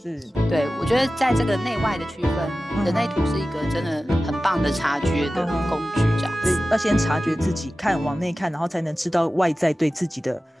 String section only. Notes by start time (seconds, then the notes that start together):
0.36 A3 C#4 E4
0.82 A3 C#4 E4
1.30 A3 C#4 E4
1.77 A3 C#4 E4
2.23 A3 D4 E4
2.70 A3 D4 E4
3.15 A3 D4 E4
3.62 A3 D4 E4
4.09 G#3 D4 E4
4.55 G#3 D4 E4
5.01 G#3 D4 E4
5.49 G#3 D4 E4
5.94 A3 C#4 E4
6.42 A3 C#4 E4
6.90 A3 C#4 E4
7.37 G#3 D4 E4
7.86 A3 C#4 E4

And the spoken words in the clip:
嗯，对我觉得在这个内外的区分，人类图是一个真的很棒的察觉的工具，这样子。要先察觉自己，看往内看，然后才能知道外在对自己的